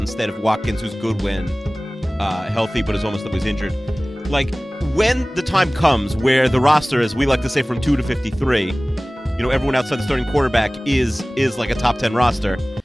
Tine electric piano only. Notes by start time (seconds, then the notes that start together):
Already playing: A3 E4 F#4 B4
0.64 G#3 D#4 F#4 C5
0.92 G#3 D#4 F#4 C5
1.75 D#3 G#3 F#4 C5
2.87 G#3 D#4 F#4 C5
3.14 G#3 D#4 F#4
3.98 G#3 D#4 F#4 C5
4.80 B3 D#4 E4 C#5
5.36 B3 D#4 E4 C#5
6.19 B3 C#4 E4 G#4
7.30 A3 E4 F#4 B4
7.58 A3 E4 F#4 B4
8.41 A3 E4 F#4 B4
9.53 G#3 D#4 F#4 C5
9.81 G#3 D#4 F#4 C5
10.64 G#3 D#4 F#4 C5
11.75 G#3 D#4 F#4 C5
12.02 G#3 D#4 F#4 B4
12.10 C5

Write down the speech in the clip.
instead of Watkins, who's good when uh, healthy but is almost always injured, like when the time comes where the roster, as we like to say, from two to fifty-three, you know, everyone outside the starting quarterback is is like a top ten roster.